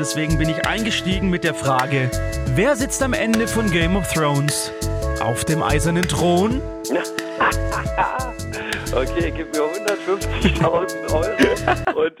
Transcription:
0.10 shaker medium
0.30 0.40 F#1 loud
0.30 0.43 E4 medium
0.30 shaker soft
0.44 0.63 E5 medium
0.44 shaker soft
0.64 0.73 F#1 medium
0.64 finger snap medium
0.64 kick loud
0.78 1.03 E1 medium
0.78 0.97 E4 medium
0.78 shaker medium
0.98 shaker soft
1.11 1.25 F#1 medium
1.11 1.30 A4 medium
1.11 kick loud
1.11 shaker soft
1.45 1.56 E4 medium
1.45 shaker medium
1.65 1.78 C#5 medium
1.65 shaker soft
1.79 finger snap medium
1.79 shaker soft
1.99 2.12 E4 medium
2.13 2.26 F#1 medium
2.13 2.31 E5 medium
2.13 shaker medium
2.33 2.42 C#2 loud
2.33 shaker soft
2.46 2.65 E4 medium
2.46 kick loud
2.46 shaker soft
2.80 2.99 A4 medium
2.80 kick medium
2.80 shaker medium
3.00 3.10 F#1 medium
3.00 shaker soft
3.14 3.25 E4 loud
3.14 shaker soft
3.34 3.43 F#1 medium
3.34 3.47 C#5 loud
3.34 finger snap medium
3.47 3.73 E1 medium
3.47 shaker medium
3.67 3.81 E4 medium
3.67 shaker soft
3.81 3.95 F#1 medium
3.81 4.00 E5 medium
3.81 kick loud
3.81 shaker soft
4.15 4.34 E4 medium
4.15 shaker medium
4.35 shaker soft
4.48 4.67 A4 medium
4.48 finger snap medium
4.48 shaker soft
4.82 4.96 F#1 medium
4.82 4.94 E4 medium
4.82 shaker medium
5.02 5.12 C#2 medium
5.02 5.15 C#5 medium
5.02 shaker soft
5.16 shaker soft
5.36 5.49 E4 medium
5.50 5.69 A4 medium
5.50 shaker medium
5.70 5.79 F#1 loud
5.70 shaker soft
5.83 5.97 C#2 medium
5.83 6.01 A4 medium
5.83 shaker soft
6.03 6.13 B1 medium
6.03 finger snap medium
6.03 kick loud
6.17 6.42 F#2 medium
6.17 6.36 E4 medium
6.17 shaker medium
6.37 6.49 A4 medium
6.37 shaker soft
6.50 6.64 F#1 medium
6.50 6.70 E4 medium
6.50 kick loud
6.50 shaker soft
6.84 7.03 A4 medium
6.84 shaker medium
7.05 shaker soft
7.18 7.29 E4 loud
7.18 finger snap medium
7.18 shaker soft
7.38 7.51 C#5 medium
7.52 7.66 F#1 medium
7.52 shaker medium
7.71 7.81 C#2 medium
7.71 7.85 E4 medium
7.71 shaker soft
7.85 8.05 E5 loud
7.85 kick loud
7.85 shaker soft
8.19 8.38 E4 medium
8.19 kick medium
8.19 shaker medium
8.39 8.49 F#1 loud
8.39 shaker soft
8.53 8.72 A4 medium
8.53 shaker soft
8.73 8.82 F#1 medium
8.73 finger snap medium
8.87 9.12 E1 medium
8.87 8.98 E4 medium
8.87 shaker medium
9.06 9.20 C#5 medium
9.06 shaker soft
9.20 9.34 F#1 medium
9.20 kick loud
9.20 shaker soft
9.40 9.53 E4 medium
9.54 9.73 E5 loud
9.54 shaker medium
9.74 shaker soft
9.88 10.07 E4 medium
9.88 finger snap medium
9.88 shaker soft
10.21 10.35 F#1 medium
10.21 10.40 A4 medium
10.21 shaker medium
10.41 10.51 C#2 loud
10.41 shaker soft
10.55 10.67 E4 loud
10.55 shaker soft
10.75 10.88 C#5 medium
10.89 shaker medium
11.08 11.19 F#1 medium
11.08 11.22 E4 medium
11.08 shaker soft
11.23 11.41 E5 loud
11.23 shaker soft
11.42 11.52 F#1 medium
11.42 finger snap medium
11.42 kick medium
11.56 11.82 E1 medium
11.56 11.75 E4 medium
11.56 shaker medium
11.76 shaker soft

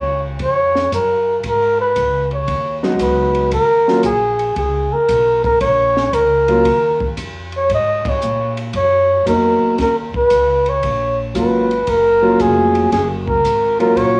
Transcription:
0.00 0.39 C#2 medium
0.00 0.24 C#5 medium
0.39 0.90 F2 medium
0.39 0.89 C#5 loud
0.39 kick soft
0.39 ride soft
0.75 snare soft
0.92 1.43 F#2 medium
0.92 1.41 A#4 medium
0.92 kick soft
0.92 hi-hat pedal medium
0.92 ride medium
1.44 1.94 G#2 medium
1.44 kick soft
1.44 ride medium
1.48 1.79 A#4 medium
1.80 2.28 B4 medium
1.96 2.47 C#2 medium
1.96 kick soft
1.96 hi-hat pedal medium
1.96 ride medium
2.31 2.81 C#5 medium
2.31 ride soft
2.48 2.98 D#2 medium
2.48 kick soft
2.48 ride medium
2.83 3.49 F#3 medium
2.83 3.49 G#3 medium
2.83 3.49 B3 medium
2.83 3.49 D#4 medium
2.83 snare soft
2.99 3.50 C#2 medium
2.99 3.50 B4 medium
2.99 kick soft
2.99 hi-hat pedal medium
2.99 ride medium
3.35 ride soft
3.51 4.03 D#2 medium
3.51 4.01 A#4 medium
3.51 kick soft
3.51 ride medium
3.88 4.03 F#3 medium
3.88 4.03 A#3 medium
3.88 4.03 C#4 medium
3.88 4.03 F4 medium
3.88 snare soft
4.03 4.55 A#1 medium
4.03 4.53 G#4 medium
4.03 kick soft
4.03 hi-hat pedal medium
4.03 ride medium
4.39 ride soft
4.56 4.89 C#2 medium
4.56 4.94 G#4 medium
4.56 kick soft
4.56 ride medium
4.93 5.44 A#4 medium
4.93 muted upright bass stroke soft
5.09 5.59 B1 medium
5.09 kick soft
5.09 hi-hat pedal medium
5.09 ride medium
5.44 5.60 A#4 medium
5.44 kick medium
5.44 ride soft
5.61 6.12 A#1 medium
5.61 6.15 C#5 loud
5.61 kick soft
5.61 ride medium
5.97 snare medium
6.13 6.64 C#2 medium
6.13 7.17 A#4 medium
6.13 kick soft
6.13 hi-hat pedal medium
6.13 ride medium
6.48 6.63 F#3 medium
6.48 6.64 A#3 medium
6.48 6.64 C#4 medium
6.48 6.64 F4 medium
6.48 ride soft
6.65 7.16 D#2 medium
6.65 kick soft
6.65 ride medium
7.01 kick soft
7.17 7.68 F2 medium
7.17 kick soft
7.17 hi-hat pedal soft
7.17 ride medium
7.52 ride soft
7.57 7.71 C#5 medium
7.69 8.03 G#2 medium
7.69 kick soft
7.69 ride medium
7.74 8.10 D#5 loud
8.05 8.59 C#5 medium
8.05 muted upright bass stroke soft
8.05 kick medium
8.05 ride medium
8.22 8.73 A#2 medium
8.22 hi-hat pedal soft
8.57 ride soft
8.73 9.25 F#2 medium
8.73 9.24 C#5 loud
8.73 kick soft
8.73 ride medium
9.26 9.60 F2 medium
9.26 9.78 F#3 medium
9.26 9.79 A#3 medium
9.26 9.79 B3 soft
9.26 9.79 D#4 medium
9.26 9.76 A#4 medium
9.26 kick soft
9.26 hi-hat pedal soft
9.26 ride medium
9.63 muted upright bass stroke soft
9.78 10.12 D#2 medium
9.78 9.97 A#4 medium
9.78 kick soft
9.78 snare soft
9.78 ride medium
10.14 10.70 B4 medium
10.14 muted upright bass stroke soft
10.14 kick soft
10.30 10.81 C#2 medium
10.30 kick soft
10.30 hi-hat pedal soft
10.30 ride medium
10.66 11.20 C#5 medium
10.66 ride soft
10.83 11.34 A#1 medium
10.83 kick soft
10.83 ride medium
11.34 11.86 G#1 medium
11.34 11.67 F#3 medium
11.34 11.67 A#3 soft
11.34 11.67 C#4 soft
11.34 11.67 F4 medium
11.34 kick soft
11.34 hi-hat pedal medium
11.34 ride medium
11.39 11.91 B4 medium
11.71 ride soft
11.87 12.38 F#1 medium
11.87 12.43 A#4 medium
11.87 kick soft
11.87 ride medium
12.22 12.88 F#3 medium
12.22 12.88 A#3 medium
12.22 12.88 C#4 medium
12.22 12.88 F4 medium
12.40 12.90 F1 medium
12.40 12.92 G#4 medium
12.40 kick soft
12.40 hi-hat pedal soft
12.40 ride medium
12.75 ride soft
12.92 13.42 F#1 medium
12.92 13.08 G#4 medium
12.92 kick soft
12.92 snare soft
12.92 ride medium
13.28 13.76 A#4 medium
13.28 kick soft
13.44 13.94 G#1 medium
13.44 kick soft
13.44 hi-hat pedal soft
13.44 ride medium
13.79 14.19 F#3 medium
13.79 14.19 A#3 medium
13.79 14.19 C#4 medium
13.79 14.19 F4 medium
13.79 13.98 A#4 medium
13.79 ride soft
13.96 14.19 A#1 medium
13.96 14.19 C#5 loud
13.96 kick soft
13.96 ride medium

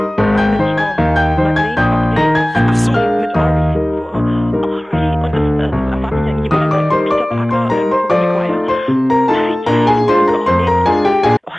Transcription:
0.00 0.35 D#5 medium
0.00 0.34 C6 medium
0.00 0.26 D#6 medium
0.18 0.51 G#1 medium
0.18 0.52 G#2 loud
0.38 0.75 G5 medium
0.38 0.75 G6 loud
0.59 0.80 D#3 medium
0.59 0.80 D#4 medium
0.59 0.81 C5 medium
0.78 1.15 G#5 medium
0.78 1.15 G#6 medium
0.98 1.31 D#2 medium
0.98 1.31 D#3 medium
1.16 1.53 G5 medium
1.16 1.54 G6 medium
1.37 1.59 D#3 medium
1.37 1.59 D#4 medium
1.37 1.59 C5 medium
1.56 1.75 G#5 medium
1.56 1.76 G#6 medium
1.77 2.10 A#1 medium
1.77 2.10 A#2 medium
1.77 2.13 G5 medium
1.77 2.14 D#6 medium
1.77 2.14 G6 loud
2.16 2.38 D#3 medium
2.16 2.39 D#4 medium
2.16 2.38 A#4 medium
2.16 2.34 A#5 medium
2.16 2.35 A#6 medium
2.35 2.54 G#5 medium
2.35 2.55 G#6 medium
2.55 2.89 A#1 medium
2.55 2.89 A#2 medium
2.55 2.92 G5 medium
2.55 2.92 G6 medium
2.94 3.17 G#3 medium
2.94 3.17 D4 soft
2.94 3.18 A#4 soft
2.94 3.32 F5 medium
2.94 3.32 F6 medium
3.34 3.68 D#2 medium
3.34 3.69 D#3 medium
3.34 5.70 D#5 medium
3.34 5.70 A#5 medium
3.34 5.69 D#6 medium
3.75 3.96 G3 soft
3.75 3.96 D#4 soft
3.75 3.97 A#4 soft
4.14 4.48 A#1 medium
4.14 4.48 A#2 medium
4.53 4.75 G3 soft
4.53 4.75 D#4 soft
4.53 4.76 A#4 medium
4.93 5.27 D#2 medium
4.93 5.27 D#3 medium
5.33 5.63 D2 medium
5.33 5.63 D3 medium
5.72 6.02 C2 medium
5.72 6.03 C3 medium
6.11 6.42 D2 medium
6.11 6.42 D3 medium
6.51 6.86 D#3 medium
6.51 6.75 G4 soft
6.51 6.71 D#5 medium
6.51 6.71 D#6 medium
6.71 6.91 D5 medium
6.71 6.91 D6 medium
6.90 7.13 G3 soft
6.90 7.13 D#4 soft
6.90 7.14 A#4 medium
6.90 7.10 C5 medium
6.90 7.11 C6 medium
7.10 7.48 D5 medium
7.10 7.43 D6 medium
7.30 7.64 A#2 medium
7.50 7.70 C5 medium
7.50 7.71 C6 medium
7.70 7.92 G3 medium
7.70 7.93 D#4 medium
7.70 7.90 A#4 medium
7.70 7.90 A#5 medium
7.91 8.10 C5 medium
7.91 8.11 C6 medium
8.10 8.44 F3 medium
8.10 8.33 A4 soft
8.10 8.66 D5 medium
8.10 8.57 D6 medium
8.49 8.71 A3 medium
8.49 8.71 D#4 soft
8.49 8.71 F4 medium
8.68 9.06 C5 medium
8.68 9.00 C6 medium
8.88 9.22 C3 medium
9.10 9.28 A#4 medium
9.10 9.29 A#5 medium
9.28 9.50 A3 medium
9.28 9.50 D#4 medium
9.28 9.51 F4 medium
9.28 9.65 A4 medium
9.28 9.60 A5 medium
9.66 10.00 A#2 medium
9.66 9.90 D4 medium
9.66 9.85 A#4 medium
9.66 9.87 A#5 loud
9.87 10.06 G#4 medium
9.87 10.07 G#5 loud
10.08 10.30 G#3 medium
10.08 10.30 D4 medium
10.08 10.30 F4 medium
10.08 10.26 C5 medium
10.08 10.27 C6 loud
10.27 10.46 A#4 medium
10.27 10.47 A#5 medium
10.46 10.80 F2 medium
10.46 10.65 C5 medium
10.46 10.66 C6 loud
10.67 10.85 A#4 medium
10.67 10.86 A#5 medium
10.86 11.08 G#3 medium
10.86 11.08 D4 medium
10.86 11.08 F4 medium
10.86 11.05 G#4 medium
10.86 11.05 G#5 loud
11.05 11.24 G4 medium
11.05 11.25 G5 medium
11.23 11.37 A#2 loud
11.23 11.37 D4 medium
11.23 11.37 G#4 medium
11.23 11.37 G#5 loud

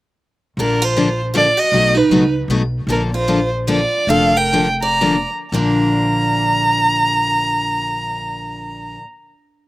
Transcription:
0.57 1.49 A#1 medium
0.57 0.79 D3 medium
0.57 0.80 F3 medium
0.57 0.80 A#3 medium
0.57 0.82 D4 medium
0.57 0.80 D4 medium
0.57 0.80 A4 medium
0.57 0.86 A#4 medium
0.82 1.20 F4 medium
0.82 1.22 C5 medium
0.96 1.08 D3 medium
0.96 1.08 F3 medium
0.96 1.08 A#3 medium
0.96 1.08 D4 medium
0.96 1.08 A4 medium
1.34 1.46 D3 medium
1.34 1.46 F3 medium
1.34 1.46 A#3 medium
1.34 1.46 D4 medium
1.34 1.57 F4 medium
1.34 1.46 A4 medium
1.34 1.61 D5 loud
1.57 1.94 F#4 medium
1.57 1.99 D#5 loud
1.72 2.03 B1 medium
1.72 1.94 B2 medium
1.72 1.94 F#3 medium
1.72 1.95 A3 medium
1.72 1.94 D#4 medium
1.72 1.94 F#4 medium
1.94 2.34 D#4 medium
1.94 2.35 B4 medium
2.09 2.43 C#2 medium
2.09 2.23 B2 medium
2.09 2.22 F#3 medium
2.09 2.23 A3 medium
2.09 2.23 D#4 medium
2.09 2.23 F#4 medium
2.48 2.81 B1 medium
2.48 2.61 B2 medium
2.48 2.61 F#3 medium
2.48 2.61 A3 medium
2.48 2.61 D#4 medium
2.48 2.61 F#4 medium
2.87 3.83 A#1 medium
2.87 3.09 D3 medium
2.87 3.09 F3 medium
2.87 3.10 A#3 medium
2.87 3.10 D4 medium
2.87 2.96 D4 medium
2.87 3.10 A4 medium
2.92 3.02 A#4 medium
3.14 3.50 F4 medium
3.14 3.50 C5 medium
3.28 3.39 D3 medium
3.28 3.39 F3 medium
3.28 3.39 A#3 medium
3.28 3.39 D4 medium
3.28 3.39 A4 medium
3.67 3.79 D3 medium
3.67 3.79 F3 medium
3.67 3.79 A#3 medium
3.67 3.79 D4 medium
3.67 4.06 F4 medium
3.67 3.79 A4 loud
3.67 4.10 D5 medium
4.07 5.23 F1 medium
4.07 4.32 D3 medium
4.07 4.32 F3 medium
4.07 4.32 A#3 medium
4.07 4.32 D4 medium
4.07 4.32 A4 medium
4.07 4.37 A4 medium
4.07 4.39 F5 loud
4.37 4.68 A#4 medium
4.37 4.68 G5 medium
4.53 4.66 D3 medium
4.53 4.66 F3 medium
4.53 4.66 A#3 medium
4.53 4.67 D4 medium
4.53 4.66 A4 medium
4.82 5.29 D5 medium
4.82 5.28 A#5 medium
5.01 5.15 D3 medium
5.01 5.15 F3 medium
5.01 5.15 A#3 medium
5.01 5.15 D4 medium
5.01 5.15 A4 medium
5.52 8.95 A#1 medium
5.52 9.02 A#2 medium
5.52 9.03 D3 medium
5.52 9.04 F3 medium
5.52 9.04 A#3 medium
5.52 8.97 D4 medium
5.52 9.05 D4 medium
5.52 8.96 A#5 medium

